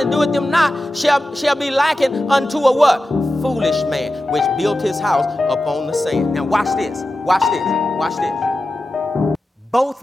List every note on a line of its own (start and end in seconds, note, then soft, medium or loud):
0.00 3.08 A#2 medium
0.00 0.10 D3 medium
0.00 0.07 F3 soft
0.00 3.12 C4 soft
0.00 0.12 D4 medium
0.00 1.32 G#4 medium
0.00 3.12 D5 medium
0.00 3.12 D#5 medium
0.00 3.12 F5 loud
0.07 3.10 F3 soft
0.07 2.09 G#3 soft
0.14 2.11 D4 medium
1.97 2.50 F4 soft
2.10 3.10 G#3 soft
2.10 3.11 A#3 soft
2.10 3.11 D4 soft
2.35 2.95 G#4 soft
2.74 3.26 A#4 soft
3.10 6.11 D#2 soft
3.10 4.61 D#3 soft
3.10 6.13 G3 soft
3.15 6.15 C#4 soft
3.62 4.30 D#5 medium
4.28 4.38 F#5 medium
4.39 5.16 G5 medium
4.62 6.12 D#3 soft
4.62 6.15 C4 soft
5.14 5.36 F5 medium
5.39 5.92 D#5 medium
5.93 6.13 A#4 medium
6.12 9.13 D#2 medium
6.12 9.15 D#3 soft
6.12 7.64 G3 soft
6.17 9.19 C#4 medium
6.66 7.44 G5 medium
7.42 8.20 A#5 loud
7.65 9.17 G3 soft
7.65 9.18 A#3 soft
7.65 9.19 D#4 soft
8.18 8.42 G#5 medium
8.42 8.90 G5 medium
8.94 9.16 D#5 medium
9.15 9.36 D#2 medium
9.15 9.36 D#3 soft
9.15 9.36 G3 soft
9.20 9.36 C#3 medium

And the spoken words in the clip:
and doeth them not shall, shall be likened unto a what? Foolish man, which built his house upon the sand. Now, watch this. Watch this. Watch this. Both